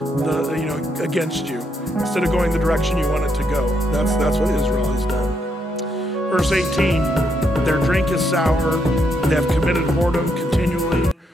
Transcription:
Already playing: C#3 B3 C#4 E4 G#4 B4 D#5 E5
0.06 shaker
0.14 C#3 C#4 B4, low conga, shaker
0.20 D#5 F#5
0.32 high conga, shaker
0.44 shaker
0.57 high conga, shaker
0.70 low conga, shaker
0.83 high conga, shaker
0.96 shaker
1.09 shaker
1.21 shaker
1.35 high conga, shaker
1.47 shaker
1.60 shaker
1.74 shaker
1.87 high conga, shaker
1.96 G#3 F#4 G#4 B4, shaker
2.00 D#5 F#5, high conga
2.13 shaker
2.25 G#1 B4, low conga, shaker
2.39 high conga, shaker
2.51 shaker
2.65 high conga, shaker
2.77 C#5, low conga, shaker
2.90 high conga, shaker
3.03 shaker
3.16 shaker
3.28 B4, shaker
3.42 high conga, shaker
3.55 shaker
3.68 shaker
3.81 shaker
3.94 high conga, shaker
4.03 G#3 G#4 B4, shaker
4.07 D#5 F#5, high conga
4.20 shaker
4.32 low conga, shaker
4.46 high conga, shaker
4.58 shaker
4.71 high conga, shaker
4.84 low conga, shaker
4.97 high conga, shaker
5.10 cross-stick, shaker
5.23 shaker
6.14 C#5
6.39 C#2 C#3 B3 C#4 E4, kick, crash, low conga, shaker
6.52 high conga, shaker
6.65 shaker
6.78 C#2, cross-stick, high conga, shaker
6.91 E5, kick, low conga, shaker
7.04 high conga, shaker
7.16 B1, cross-stick, low conga, shaker
7.30 shaker
7.36 E5
7.42 G#1 C#5, kick, shaker
7.55 B1, cross-stick, high conga, shaker
7.68 cross-stick, shaker
7.81 B1, shaker
7.94 C#5, kick, shaker
8.07 high conga, shaker
8.20 high conga, shaker
8.33 shaker
8.46 C#2 B4, kick, low conga, shaker
8.59 high conga, shaker
8.72 shaker
8.85 B1 B4, high conga, shaker
8.98 kick, low conga, shaker
9.11 high conga, shaker
9.23 C#2 C#5, cross-stick, low conga, shaker
9.37 B4, shaker
9.49 C#2, kick, shaker
9.63 B1, cross-stick, high conga, shaker
9.75 cross-stick, shaker
9.88 C#2, shaker
10.01 kick, shaker
10.14 cross-stick, high conga, shaker
10.27 G#3 F#4 B4, high conga, shaker
10.40 shaker
10.53 G#1, kick, low conga, shaker
10.66 high conga, shaker
10.79 shaker
10.92 B1, cross-stick, high conga, shaker
11.04 C#5, kick, low conga, shaker

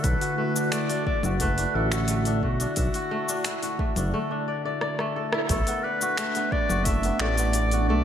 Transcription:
Already playing: D3 A3 D4 E4 F#4 E5
0.03 B1 E4 B4, kick, open hi-hat, shaker
0.21 F#4, open hi-hat, shaker
0.38 A3 B4
0.56 D4, shaker
0.72 A3 D5, finger snap, open hi-hat, shaker
0.90 D4, open hi-hat, shaker
1.06 D5 E5, kick
1.23 F#1 F#4, low conga, shaker
1.40 A3 B4, kick, open hi-hat, shaker
1.58 D4, open hi-hat, shaker
1.75 A1 E4 A4
1.92 F#4, finger snap, open hi-hat, shaker
2.08 A3, open hi-hat, shaker
2.25 D4, open hi-hat, shaker
2.43 B1 A3 F#4, kick
2.60 D4, open hi-hat, shaker
2.76 B1 E5, kick, open hi-hat, shaker
2.94 F#4, open hi-hat, shaker
3.11 A3
3.29 D4, shaker
3.44 E4, finger snap, open hi-hat, shaker
3.63 F#4, open hi-hat, shaker
3.79 A3, kick
3.96 F#1 D4, open hi-hat, low conga, shaker
4.14 A3
4.31 D4
4.48 D5
4.65 D5
4.81 D5, cross-stick
4.99 A3, cross-stick
5.16 A4
5.33 E4, cross-stick
5.49 B1 A3 B3 D4 A4, kick, open hi-hat, shaker
5.67 B3, open hi-hat, shaker
5.83 B4 D5
6.01 F#4, shaker
6.17 A3, finger snap, open hi-hat, shaker
6.35 B3, open hi-hat, shaker
6.52 D4 D5, kick
6.69 F#1 F#4, low conga, shaker
6.85 A3 E5, kick, open hi-hat, shaker
7.03 B3, open hi-hat, shaker
7.19 A1 A3 D5, finger snap
7.37 B3, open hi-hat, shaker
7.53 D5, open hi-hat, shaker
7.71 F#4, open hi-hat, shaker
7.88 B1 A3 D5

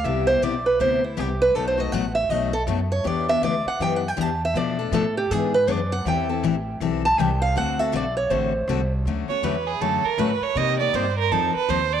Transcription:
0.04 C2 C3 G3 B3 E4 G4 E5
0.27 B3 E4 G4 C5
0.41 B1 C3 G3 B3 E4 G4 D5
0.66 B4
0.79 D2 C3 G3 B3 E4 G4 C5
1.04 E4
1.17 C2 C3 G3 B3 E4 G4
1.42 B4
1.55 B1 B2 F#3 A3 D#4 F#4 A4
1.68 C5
1.78 A3 D#4 F#4 D#5
1.92 A1 B2 F#3 A3 D#4 F#4 F#5
2.15 E5
2.29 B1 B2 F#3 A3 D#4 F#4 D#5
2.53 A4
2.67 F#2 B2 F#3 A3 D#4 F#4
2.92 C#5
3.04 E2 E3 B3 D4 G4 D5
3.28 B3 D4 G4 E5
3.42 D2 E3 B3 D4 G4 D5
3.65 F#5, muted upright bass stroke
3.79 F#2 E3 B3 D4 G4 G5
3.96 F#5
4.08 G5
4.17 E2 E3 B3 D4 G4
4.21 A5
4.45 E5
4.54 B2 F3 A3 D4 A4 D5
4.79 A3 D4 A4
4.92 A2 B2 F3 A3 D4 A4
5.17 G4
5.30 G#2 E3 B3 D4 G#4
5.54 B4
5.67 F#2 E3 B3 D4 G#4 D5
5.92 F#5
6.05 E2 E3 G3 C4 E4 A4 G5
6.29 C4 E4 A4
6.43 A1 E3 G3 C4 E4 A4
6.80 B1 E3 G3 C4 E4 A4
7.05 A5
7.18 C2 E3 G3 C4 E4 A4 G5
7.42 F5
7.56 D2 D3 A3 C4 F#4 A4 F#5
7.79 C4 F#4 A4 E5
7.92 B1 D3 A3 C4 F#4 A4 D5
8.17 C#5
8.30 A1 D3 A3 C4 F#4 A4 C5
8.68 C2 D3 A3 C4 F#4 A4
9.05 D2 D3 F#3 A3 C#4 F#4
9.29 A3 C#4 F#4 C#5, muted upright bass stroke
9.43 E2 D3 F#3 A3 C#4 F#4 B4
9.67 G#4
9.80 F#2 D3 F#3 A3 C#4 F#4 A4
10.04 A#4, muted upright bass stroke
10.18 A2 D3 F#3 A3 C#4 F#4 B4
10.41 C#5, muted upright bass stroke
10.55 C3 G3 A#3 D#4 G4 D#5
10.79 A#3 D#4 G4 D5
10.93 G2 C3 G3 A#3 D#4 G4 C5
11.19 A#4
11.31 F2 F3 C4 D#4 A4
11.55 B4, muted upright bass stroke
11.69 D#2 F3 C4 D#4 A4 C5
11.93 D5

